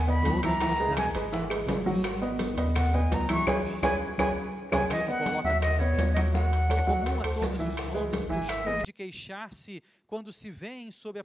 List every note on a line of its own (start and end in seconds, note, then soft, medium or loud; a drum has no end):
0.00 0.22 D#2 loud
0.07 0.37 B3 medium
0.07 0.37 B4 medium
0.07 0.38 D#5 medium
0.07 0.41 B5 loud
0.07 high conga soft
0.07 maracas soft
0.25 1.09 C#2 medium
0.25 high bongo soft
0.25 low bongo medium
0.25 high conga medium
0.25 high timbale medium
0.25 maracas medium
0.43 0.58 E3 medium
0.43 0.59 E4 medium
0.43 0.59 E5 medium
0.43 0.94 A#5 loud
0.43 high bongo soft
0.43 high conga medium
0.43 high timbale loud
0.43 claves medium
0.43 maracas soft
0.61 0.77 E3 medium
0.61 0.76 E4 medium
0.61 0.77 E5 medium
0.61 high bongo medium
0.61 high conga soft
0.61 high timbale medium
0.61 maracas medium
0.80 1.09 G#3 medium
0.80 1.09 G#4 medium
0.80 1.09 B4 medium
0.80 high bongo soft
0.80 high conga soft
0.80 maracas soft
0.97 1.09 G#5 medium
0.97 high bongo medium
0.97 high conga loud
0.97 high timbale loud
0.97 claves medium
0.97 maracas medium
1.15 1.65 G#1 medium
1.15 1.30 G#3 medium
1.15 1.30 G#4 medium
1.15 1.30 B4 medium
1.15 high bongo soft
1.15 high conga soft
1.15 high timbale medium
1.15 maracas soft
1.32 1.47 E3 medium
1.32 1.48 E4 medium
1.32 1.48 E5 medium
1.32 high bongo medium
1.32 high conga soft
1.32 maracas medium
1.50 1.80 G#3 medium
1.50 1.80 G#4 medium
1.50 1.80 B4 medium
1.50 high conga soft
1.50 high timbale loud
1.50 claves medium
1.50 maracas soft
1.68 2.52 G#1 medium
1.68 high bongo soft
1.68 low bongo medium
1.68 high conga medium
1.68 high timbale medium
1.68 low timbale medium
1.68 maracas medium
1.86 2.16 F#3 medium
1.86 2.16 F#4 medium
1.86 2.16 F#5 medium
1.86 high bongo soft
1.86 high conga medium
1.86 maracas soft
2.04 high bongo medium
2.04 high conga soft
2.04 high timbale medium
2.04 claves medium
2.04 maracas medium
2.22 2.51 B3 medium
2.22 2.51 B4 medium
2.22 2.52 D#5 medium
2.22 high bongo soft
2.22 high conga soft
2.22 maracas soft
2.39 high bongo medium
2.39 high conga loud
2.39 high timbale medium
2.39 maracas medium
2.57 3.08 D#2 medium
2.57 2.87 B3 medium
2.57 2.87 B4 medium
2.57 2.87 D#5 medium
2.57 high bongo soft
2.57 high conga soft
2.57 high timbale medium
2.57 maracas soft
2.75 2.96 F#5 medium
2.75 high bongo medium
2.75 high conga soft
2.75 low conga medium
2.75 high timbale medium
2.75 claves medium
2.75 maracas medium
2.94 3.23 B3 medium
2.94 3.23 B4 medium
2.94 3.23 D#5 medium
2.94 3.16 G#5 medium
2.94 high conga soft
2.94 low conga medium
2.94 maracas soft
3.11 3.45 C#2 medium
3.11 3.31 A#5 medium
3.11 high bongo soft
3.11 low bongo medium
3.11 high conga medium
3.11 high timbale medium
3.11 low timbale medium
3.11 maracas medium
3.29 3.44 E3 medium
3.29 3.44 E4 medium
3.29 3.45 E5 medium
3.29 3.48 C#6 loud
3.29 high bongo soft
3.29 high conga medium
3.29 high timbale medium
3.29 claves medium
3.29 maracas soft
3.46 3.60 C#2 loud
3.46 3.59 G#4 loud
3.46 3.59 B4 loud
3.46 3.59 C#5 medium
3.46 3.59 G#5 loud
3.46 low bongo loud
3.46 high conga loud
3.46 high timbale loud
3.46 claves loud
3.46 maracas loud
3.82 3.96 C#2 loud
3.82 3.95 G#4 loud
3.82 3.95 B4 loud
3.82 3.95 C#5 loud
3.82 3.95 G#5 loud
3.82 low bongo loud
3.82 high conga loud
3.82 high timbale loud
3.82 claves medium
3.82 maracas loud
4.18 4.32 C#2 loud
4.18 4.31 G#4 medium
4.18 4.31 B4 loud
4.18 4.30 C#5 medium
4.18 4.31 G#5 loud
4.18 low bongo loud
4.18 high conga loud
4.18 high timbale loud
4.18 claves loud
4.18 maracas loud
4.72 4.86 C#2 loud
4.72 4.84 G#4 loud
4.72 4.84 B4 medium
4.72 4.84 C#5 medium
4.72 4.85 G#5 medium
4.72 low bongo loud
4.72 high conga loud
4.72 high timbale loud
4.72 claves loud
4.72 maracas loud
4.90 5.08 D#5 medium
4.90 high bongo medium
4.90 high conga soft
4.90 high timbale medium
4.90 claves medium
4.90 maracas medium
5.08 5.38 B3 medium
5.08 5.38 B4 medium
5.08 5.38 D#5 medium
5.08 5.42 F#5 loud
5.08 high bongo soft
5.08 high conga soft
5.08 maracas soft
5.26 high bongo medium
5.26 high conga medium
5.26 high timbale medium
5.26 low timbale medium
5.26 maracas medium
5.44 5.94 D#2 medium
5.44 5.74 F#3 medium
5.44 5.74 F#4 medium
5.44 5.61 E5 loud
5.44 5.74 F#5 medium
5.44 high conga soft
5.44 maracas soft
5.61 5.81 D#5 loud
5.61 high bongo medium
5.61 high conga soft
5.61 high timbale medium
5.61 claves medium
5.61 maracas medium
5.79 6.10 B3 medium
5.79 6.10 B4 medium
5.79 6.13 C#5 medium
5.79 6.10 D#5 medium
5.79 high bongo soft
5.79 high conga soft
5.79 maracas soft
5.98 6.82 D#2 medium
5.98 high bongo soft
5.98 low bongo medium
5.98 high conga medium
5.98 high timbale medium
5.98 low timbale medium
5.98 maracas medium
6.14 6.31 F#3 medium
6.14 6.31 F#4 medium
6.14 6.20 D#5 medium
6.14 6.32 F#5 medium
6.14 high bongo soft
6.14 high conga medium
6.14 high timbale medium
6.14 claves medium
6.14 maracas soft
6.33 6.63 F#3 medium
6.33 6.64 F#4 medium
6.33 7.37 F#5 medium
6.33 6.64 F#5 medium
6.33 high bongo medium
6.33 high conga soft
6.33 maracas medium
6.52 high bongo soft
6.52 high conga soft
6.52 high timbale medium
6.52 maracas soft
6.69 6.84 A3 medium
6.69 6.84 A4 medium
6.69 6.85 C#5 medium
6.69 high bongo medium
6.69 high conga medium
6.69 high timbale medium
6.69 low timbale medium
6.69 claves medium
6.69 maracas medium
6.87 7.21 D2 medium
6.87 7.17 F#3 medium
6.87 7.17 F#4 medium
6.87 7.17 F#5 medium
6.87 high conga soft
6.87 maracas soft
7.05 high bongo medium
7.05 high conga soft
7.05 high timbale medium
7.05 maracas medium
7.24 7.40 D2 medium
7.24 7.53 A3 medium
7.24 7.53 A4 medium
7.24 7.53 C5 medium
7.24 high bongo soft
7.24 high conga soft
7.24 high timbale medium
7.24 claves medium
7.24 maracas soft
7.41 8.25 C#2 medium
7.41 high bongo soft
7.41 low bongo medium
7.41 high conga medium
7.41 low timbale medium
7.41 maracas medium
7.59 7.88 E3 medium
7.59 7.89 E4 medium
7.59 7.89 E5 medium
7.59 high bongo soft
7.59 high conga medium
7.59 maracas soft
7.77 high bongo medium
7.77 high conga soft
7.77 high timbale medium
7.77 claves medium
7.77 maracas medium
7.94 8.24 G#3 medium
7.94 8.24 G#4 medium
7.94 8.24 B4 medium
7.94 high bongo soft
7.94 high conga soft
7.94 maracas soft
8.13 high bongo medium
8.13 high conga loud
8.13 high timbale medium
8.13 low timbale medium
8.13 maracas medium
8.29 8.81 G#1 loud
8.29 8.59 E3 medium
8.29 8.60 E4 medium
8.29 8.60 E5 medium
8.29 8.51 G#5 loud
8.29 high conga soft
8.29 maracas soft
8.49 8.68 E5 loud
8.49 high bongo medium
8.49 high conga soft
8.49 high timbale medium
8.49 claves medium
8.49 maracas medium
8.66 8.85 G#3 medium
8.66 8.85 G#4 medium
8.66 8.85 B4 medium
8.66 8.85 D#5 medium
8.66 high bongo soft
8.66 high conga soft
8.66 maracas soft